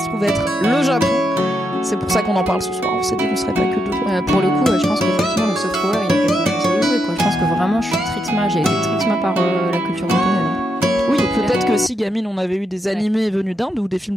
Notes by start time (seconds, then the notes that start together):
Already playing: E3 G#3 C#4 E4 F#4 E5
0.26 G#3 C#4 E4 D5
0.47 C#5
0.63 E3 G#3 C#4 E4 F#4
0.99 G#3 C#4 E4 C#5
1.36 C#3 F#3 A3 C#4 F#4 A4
1.73 A3 C#4 F#4
2.08 F#3 A3 C#4 F#4
2.46 G#4
2.82 F#4
3.18 A3 C#4 E4 F#4
3.55 F#3 A3 C#4 F#4
3.92 A3 C#4 E4 F#4
4.27 D3 F#3 A3 D4 E4 F#4
4.64 A3 D4 E4 E5
4.84 D5
5.00 F#3 A3 D4 E4 C#5
5.19 E5
5.37 G#4 D5
5.56 C#5
5.74 F#4 E5
5.93 D5
6.09 A3 D4 E4 C#5
6.28 E5
6.45 F#3 A3 D4 E4 F#4 D5
6.64 C#5
6.80 A3 D4 E4 B4
7.18 E2 B2 E3 G#3 B3 E4 G#4 G#5
7.54 E3 G#3 B3 E4
7.90 E3 G#3 B3 E4 F#5
8.26 E3 G#3 B3 E4 G#4
8.63 A2 E3 G3 C#4 E4 F#4 E5
8.99 G3 C#4 E4
9.35 E3 G3 C#4 E4 F#4
9.73 E4
10.08 A#2 F#3 A#3 C#4 E4 F#4 C#5
10.44 A#3 C#4 E4
10.80 F#3 A#3 C#4 E4 C#5
11.17 C#4 E4 G#4 B4
11.53 B2 F#3 B3 D4 F#4